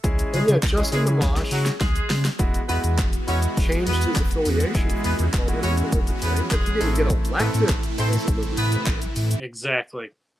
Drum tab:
HH |xxoxxxoxxxoxxxox|xxoxxxoxxxoxxxox|xxoxxxoxxxoxxxox|xxoxxxoxxxoxxxox|
SH |xxxxxxxxxxxxxxxx|xxxxxxxxxxxxxxxx|xxxxxxxxxxxxxxxx|xxxxxxxxxxxxxxxx|
CP |----x-----------|----x-------x---|----x-------x---|----x-------x---|
SD |--------oo-oo-oo|----------------|----------------|----------------|
BD |o---o---o---o---|o---o---o---o---|o---o---o---o---|o---o---o---o---|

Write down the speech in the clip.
And yeah, Justin Amash changed his affiliation from Republican to Libertarian, but he didn't get elected as a Libertarian. Exactly.